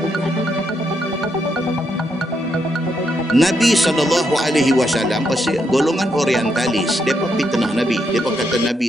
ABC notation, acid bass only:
X:1
M:4/4
L:1/16
Q:1/4=138
K:G
V:1 name="Acid bass"
G z G A, G, G, A, A, G z G, A, G D B, B, | E, G, E, F, E, E G, E, E z F, F, z E, E, F, | E z E F, E, E, F F, E z F, B, E, E, F F, | G, B, G, A, G, G B, G, G z A, A, z G, G, A, |
G z G A, G, G, A, A, G z G, G A, A, G, G, |]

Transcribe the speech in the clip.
perempuan. Nabi wasallam pasal golongan orientalis, depa fitnah Nabi. Depa kata Nabi